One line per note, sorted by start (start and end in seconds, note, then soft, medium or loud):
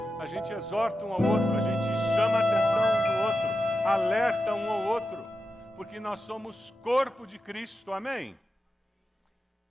0.00 1.16 E2 medium
0.00 1.17 E3 soft
0.00 1.19 G#3 soft
0.00 1.20 D4 soft
0.00 1.19 B4 medium
0.00 0.74 G#5 soft
0.00 0.20 B5 soft
0.36 1.01 E5 soft
0.77 1.44 D5 soft
1.18 4.98 A2 medium
1.18 4.99 E3 soft
1.18 4.99 G3 soft
1.18 5.00 C4 soft
1.18 5.01 B4 medium
1.23 4.99 E5 medium
2.48 6.24 D5 soft
2.56 6.32 G5 soft
2.64 6.39 B5 soft
2.73 6.49 D6 soft
2.83 6.59 G6 soft
2.93 6.69 B6 soft
3.05 6.81 D7 soft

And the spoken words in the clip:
A gente exorta um ao outro, a gente chama a atenção um do outro, alerta um ao outro, porque nós somos corpo de Cristo, amém?